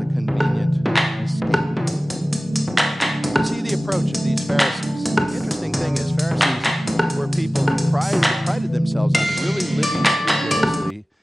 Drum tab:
CC |----------------|----------------|----------------|----------------|
HH |----------------|x-x-x-x-x-x-x-x-|x-x-x-x-x-x-x-o-|x-x-x-x-x-x-x-x-|
CP |--------x-------|--------x-x-----|--------x-------|--------x-x-----|
SD |---r---------r--|-------------r--|-------------r--|-------------r--|
BD |-------------o--|-------------o--|-------------o--|----------------|

CC |----------------|x---------------|
HH |x-x-x-o-x-x-----|x-x-x-x-x-x-x-x-|
CP |--------x-------|--------x-x-----|
SD |---r------------|-------------r--|
BD |----------------|-------------o--|